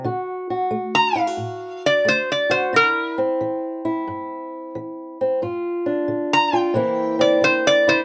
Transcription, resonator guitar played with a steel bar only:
0.95 1.18 A#5 medium
1.18 1.82 F5 medium
1.86 2.07 D5 medium
2.08 2.29 C5 medium
2.32 2.52 D5 medium
2.51 2.73 C5 medium
2.76 3.18 A#4 medium
6.33 6.55 A#5 loud
6.55 7.19 G5 medium
7.21 7.42 D5 medium
7.44 7.65 C5 medium
7.67 7.88 D5 medium
7.89 8.05 C5 medium

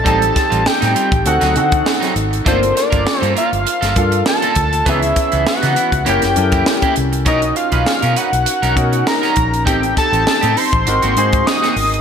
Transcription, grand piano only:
0.06 1.00 C4 medium
0.06 1.01 D#4 medium
0.06 1.01 G4 medium
0.06 1.01 A4 medium
1.25 1.50 C4 medium
1.25 1.50 D#4 medium
1.25 1.50 F#4 medium
1.25 1.51 A4 medium
1.56 2.28 C4 medium
1.56 2.28 D#4 medium
1.56 2.28 F#4 medium
1.56 2.28 A4 medium
2.46 2.53 A3 soft
2.46 3.41 D4 medium
2.46 3.41 F4 medium
2.46 3.41 A4 medium
2.52 3.44 A#3 medium
3.96 4.68 A#3 medium
3.96 4.68 D4 medium
3.96 4.68 F4 medium
3.96 4.69 A4 medium
4.86 5.81 B3 medium
4.86 5.81 C#4 medium
4.86 5.81 E4 medium
4.86 5.82 G#4 medium
6.06 6.31 C#4 medium
6.06 6.31 E4 medium
6.06 6.31 G4 medium
6.06 6.31 A#4 medium
6.36 7.08 C#4 medium
6.36 7.08 E4 medium
6.36 7.08 G4 medium
6.36 6.44 A4 medium
6.44 7.12 A#4 medium
7.26 8.21 C#4 medium
7.26 8.21 D#4 medium
7.26 8.21 F#4 medium
7.26 8.22 A#4 medium
8.76 9.48 C#4 medium
8.76 9.48 D#4 medium
8.76 9.48 F#4 medium
8.76 9.49 A#4 medium
9.66 10.61 C4 medium
9.66 10.62 D#4 medium
9.66 10.62 G4 medium
9.66 10.62 A4 medium
10.87 11.12 C4 medium
10.87 11.12 D#4 medium
10.87 11.12 F#4 medium
10.87 11.12 A#4 medium
11.17 11.89 C4 medium
11.17 11.89 D#4 medium
11.17 11.89 F#4 medium
11.17 11.89 G#4 medium

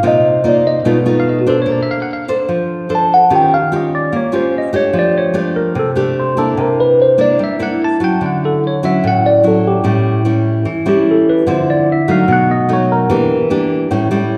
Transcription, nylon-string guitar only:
0.03 0.83 C3 medium
0.03 0.41 A#3 medium
0.03 0.41 D#4 medium
0.03 0.41 F4 medium
0.44 0.83 A#3 medium
0.44 0.84 D#4 medium
0.44 0.84 F4 medium
0.85 1.65 B2 medium
0.85 0.97 A3 medium
0.85 0.97 D#4 medium
0.85 0.98 F4 medium
1.06 1.43 A3 medium
1.06 1.43 D#4 medium
1.06 1.43 F4 medium
1.46 2.25 D4 medium
1.46 2.25 A4 medium
1.46 2.25 C5 medium
1.66 2.46 A#3 medium
2.28 2.86 D4 medium
2.28 2.86 A4 medium
2.28 2.87 C5 medium
2.49 3.28 F3 medium
2.89 3.16 D4 soft
2.89 3.16 A4 medium
2.89 3.16 C5 medium
3.30 4.10 D#3 medium
3.30 3.57 C#4 medium
3.30 3.57 F4 medium
3.30 3.57 G4 medium
3.72 4.12 C#4 medium
3.72 4.12 F4 medium
3.72 4.13 G4 medium
4.13 4.92 A#3 medium
4.32 4.70 C#4 medium
4.32 4.70 F4 medium
4.32 4.70 G4 medium
4.73 5.33 A3 medium
4.73 5.33 D4 medium
4.73 5.34 G4 medium
4.93 5.73 F3 medium
5.34 5.75 A3 soft
5.34 5.75 D4 medium
5.34 5.75 G4 medium
5.75 6.55 C3 medium
5.96 6.33 A3 medium
5.96 6.33 D4 medium
5.96 6.34 G4 medium
6.37 7.15 A#3 medium
6.37 7.15 D4 medium
6.37 7.16 E4 medium
6.57 7.37 C3 medium
7.18 7.56 A#3 medium
7.18 7.56 D4 medium
7.18 7.56 E4 medium
7.39 8.19 G3 medium
7.59 7.97 A#3 medium
7.59 7.97 D4 medium
7.59 7.97 E4 medium
8.00 8.58 F#3 medium
8.00 8.58 C#4 medium
8.00 8.58 E4 medium
8.21 9.00 D3 medium
8.83 9.40 F#3 medium
8.83 9.41 C#4 medium
8.83 9.41 E4 medium
9.04 9.82 A2 medium
9.44 9.81 F#3 medium
9.44 9.81 C#4 medium
9.44 9.81 E4 medium
9.84 10.63 A2 medium
9.84 10.21 G3 medium
9.84 10.22 C#4 medium
9.84 10.22 E4 medium
10.25 10.65 G3 medium
10.25 10.66 C#4 medium
10.25 10.66 E4 medium
10.65 11.45 E3 medium
10.86 11.44 G3 medium
10.86 11.44 C#4 medium
10.86 11.44 E4 medium
11.47 12.26 D3 medium
11.47 11.87 F3 medium
11.47 11.88 C4 medium
11.47 11.88 E4 medium
12.08 12.66 F#3 medium
12.08 12.66 A3 medium
12.08 12.66 D#4 medium
12.28 13.08 B2 medium
12.69 13.07 F#3 medium
12.69 13.07 A3 medium
12.69 13.07 D#4 medium
13.10 13.89 E3 medium
13.10 13.36 A#3 medium
13.10 13.37 D4 medium
13.10 13.37 G4 medium
13.50 13.90 A#3 medium
13.50 13.90 D4 medium
13.50 13.90 G4 medium
13.91 14.37 A2 medium
13.91 14.08 G3 medium
13.91 14.09 C#4 medium
13.91 14.09 E4 medium
14.11 14.37 G3 medium
14.11 14.37 C#4 medium
14.11 14.37 E4 medium

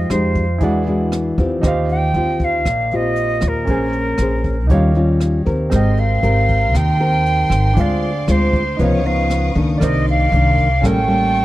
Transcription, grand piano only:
0.00 0.58 F4 soft
0.00 0.60 D#5 soft
0.00 0.61 G5 medium
0.58 1.60 E4 soft
0.58 1.61 G#4 soft
0.63 1.62 D5 soft
0.63 1.63 F#5 soft
1.62 3.63 D#4 medium
1.62 3.64 G4 soft
1.62 3.65 C5 soft
1.68 3.66 F5 medium
3.65 4.67 C#4 soft
3.65 4.68 A#4 soft
3.69 4.69 C5 soft
3.69 4.70 G#5 medium
4.67 5.69 D#4 soft
4.67 5.70 G4 soft
4.67 5.71 C#5 soft
4.74 5.72 F5 medium
5.70 7.72 C4 soft
5.74 7.74 A#4 soft
5.74 7.75 G5 soft
7.74 8.75 D4 soft
7.74 8.76 G#4 soft
7.74 8.77 C5 soft
7.80 8.79 F5 medium
8.77 9.78 D#4 soft
8.77 9.79 B4 soft
8.81 9.80 C#5 soft
8.81 9.81 F5 soft
9.78 10.81 A#4 soft
9.78 10.80 D5 soft
9.82 10.83 D#4 medium
9.82 10.82 C5 soft
10.81 11.45 C#4 soft
10.81 11.45 A4 soft
10.85 11.45 A#4 soft
10.85 11.45 G5 soft

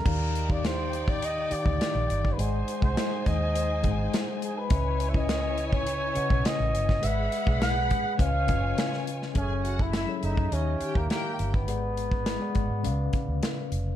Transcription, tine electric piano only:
0.05 0.41 D#3 medium
0.05 0.41 D#4 medium
0.05 0.41 G4 medium
0.05 0.42 D5 medium
0.05 0.42 F5 medium
0.48 1.32 D#3 medium
0.48 1.32 D#4 medium
0.48 1.33 G4 medium
0.48 1.33 D5 medium
0.48 1.33 F5 medium
1.50 2.22 D#3 medium
1.50 2.22 D#4 medium
1.50 2.22 G4 medium
1.50 2.23 D5 medium
1.50 2.23 F5 medium
2.37 2.73 G#3 medium
2.37 2.74 G#4 medium
2.37 2.74 C5 medium
2.37 2.74 D#5 medium
2.37 2.75 F#5 medium
2.81 3.64 G#3 medium
2.81 3.65 G#4 medium
2.81 3.65 C5 medium
2.81 3.65 D#5 medium
2.81 3.66 F#5 medium
3.83 4.54 G#3 medium
3.83 4.54 G#4 medium
3.83 4.55 C5 medium
3.83 4.55 D#5 medium
3.83 3.91 F#5 medium
3.91 4.59 G#5 medium
4.69 5.06 C#3 medium
4.69 5.06 C#4 medium
4.69 5.06 B4 medium
4.69 5.06 D#5 medium
4.69 5.07 E5 medium
5.13 5.96 C#3 medium
5.13 5.97 C#4 medium
5.13 5.98 E4 medium
5.13 5.97 B4 medium
5.13 5.97 D#5 medium
6.14 6.86 C#3 medium
6.14 6.87 C#4 medium
6.14 6.87 B4 medium
6.14 6.87 D#5 medium
6.14 6.88 F#5 medium
7.01 7.38 G#3 medium
7.01 7.38 G#4 medium
7.01 7.38 B4 medium
7.01 7.39 D5 medium
7.01 7.39 F#5 medium
7.45 8.19 G#3 medium
7.45 8.19 G#4 medium
7.45 8.18 B4 medium
7.45 8.20 D5 medium
7.45 8.20 F#5 medium
8.18 8.42 C#3 medium
8.18 8.43 C#4 medium
8.18 8.43 B4 medium
8.18 8.43 D#5 medium
8.18 8.44 F5 medium
8.47 9.19 C#3 medium
8.47 9.19 C#4 medium
8.47 9.19 B4 medium
8.47 9.20 D#5 medium
8.47 9.20 F5 medium
9.34 9.94 F#3 medium
9.34 9.94 C#4 medium
9.34 9.95 G#4 medium
9.34 9.95 A4 medium
9.34 9.95 E5 medium
10.07 10.19 F#3 medium
10.07 10.20 C#4 medium
10.07 10.20 G#4 medium
10.07 10.20 A4 medium
10.07 10.21 C#5 medium
10.21 10.51 F#3 medium
10.21 10.51 C#4 medium
10.21 10.51 G#4 medium
10.21 10.52 A4 medium
10.21 10.52 E5 medium
10.51 11.46 D#3 medium
10.51 11.47 D#4 medium
10.51 11.47 G4 medium
10.51 11.47 C#5 medium
10.51 11.47 E5 medium
11.67 12.27 G#3 medium
11.67 12.27 G#4 medium
11.67 12.27 B4 medium
11.67 12.28 D5 medium
11.67 12.28 F#5 medium
12.40 12.52 G#3 medium
12.40 12.52 G#4 medium
12.40 12.52 B4 medium
12.40 12.53 D5 medium
12.40 12.53 F#5 medium
12.54 12.84 G#3 medium
12.54 12.84 G#4 medium
12.54 12.83 B4 medium
12.54 12.83 D5 medium
12.54 12.85 F#5 medium
12.83 13.78 C#3 medium
12.83 13.79 C#4 medium
12.83 13.79 B4 medium
12.83 13.79 D5 medium
12.83 13.79 F5 loud

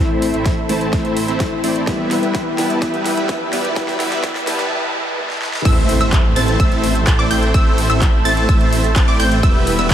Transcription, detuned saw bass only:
0.00 0.31 A1 medium
0.34 0.67 A1 medium
0.69 0.91 A1 loud
0.93 1.26 A1 medium
1.28 1.61 A1 medium
1.64 1.85 A1 loud
1.87 2.20 E1 loud
2.23 2.56 E1 loud
2.58 2.80 E1 medium
2.82 3.15 E1 medium
3.17 3.50 E1 medium
3.53 3.74 E1 medium
3.76 4.09 E1 loud
4.12 4.45 E1 loud
4.47 4.69 E1 medium
5.65 5.98 A1 medium
6.01 6.34 A1 loud
6.36 6.57 A1 medium
6.60 7.05 A1 loud
7.07 7.16 A1 medium
7.19 7.28 A1 medium
7.31 7.52 A1 loud
7.54 7.87 A1 loud
7.90 8.23 A1 loud
8.25 8.46 A1 medium
8.49 8.94 A1 medium
8.96 9.05 A1 medium
9.08 9.17 A1 medium
9.20 9.41 A1 loud
9.43 9.76 E1 loud
9.79 9.94 E1 loud

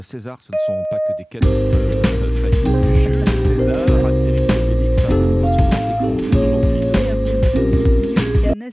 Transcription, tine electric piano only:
1.41 2.50 C4 medium
1.41 2.51 D#4 medium
1.41 2.52 G4 medium
1.45 2.52 A#4 medium
2.63 3.46 C4 medium
2.63 3.47 D#4 medium
2.63 2.74 A#4 medium
2.63 3.47 G5 medium
2.74 3.51 C5 medium
3.55 3.83 C4 medium
3.55 3.84 D#4 medium
3.55 3.85 G4 medium
3.55 3.85 A#4 medium
3.85 4.95 C4 medium
3.85 4.96 D#4 medium
3.85 4.96 F#4 medium
3.90 4.97 A#4 medium
5.08 5.91 C4 medium
5.08 5.91 D#4 medium
5.08 5.92 G4 medium
5.08 5.93 A4 medium
6.00 6.28 C4 medium
6.00 6.29 D#4 medium
6.00 6.29 G4 medium
6.00 6.30 A4 medium
6.30 7.40 A#3 medium
6.30 7.41 C#4 medium
6.30 7.41 F4 medium
6.35 7.42 G#4 medium
7.54 8.36 C4 medium
7.54 8.37 C#4 medium
7.54 8.37 F4 medium
7.58 8.38 G4 medium
8.46 8.54 C4 medium
8.46 8.54 C#4 medium
8.46 8.54 F4 medium
8.50 8.54 A#4 medium

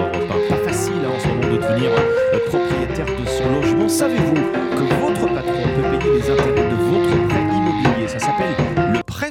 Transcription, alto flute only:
0.00 0.11 G4 medium
0.16 0.22 G#4 medium
0.34 0.67 G#4 medium
0.71 1.21 G4 medium
1.25 1.45 G4 medium
1.43 1.61 G#4 medium
1.62 1.79 C#5 loud
1.80 2.19 A#4 loud
2.17 2.37 C5 loud
2.35 2.52 A#4 loud
2.53 2.87 F4 medium
3.08 3.14 G4 medium
3.26 3.60 G4 medium
3.63 4.14 E4 medium
4.19 4.35 E4 medium
4.37 5.62 F4 medium
5.65 5.99 G4 medium
6.02 6.19 G#4 loud
6.21 6.72 G#4 loud
6.76 7.33 F4 medium
7.32 7.86 D#4 medium

